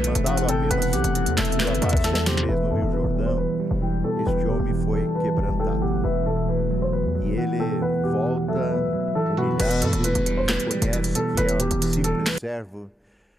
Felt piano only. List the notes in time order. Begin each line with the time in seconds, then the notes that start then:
Already playing: B4
0.49 A4
0.70 B4
0.93 G4
1.37 A4
1.60 B4
2.04 A4
2.26 G4
2.49 B4
2.71 A4
2.93 B4
3.26 C5
3.37 B4
4.04 A4
4.26 B4
4.49 G4
4.93 A4
5.15 B4
5.59 A4
5.82 G4
6.04 B4
6.26 A4
6.49 B4
6.82 C5
6.92 B4
7.60 A4
7.82 B4
8.04 G4
8.48 A4
8.71 B4
9.15 A4
9.38 F#4
9.60 B4
9.82 A4
10.04 B4
10.37 C5
10.48 B4
11.15 A4
11.37 B4
11.60 G4
12.04 A4
12.26 B4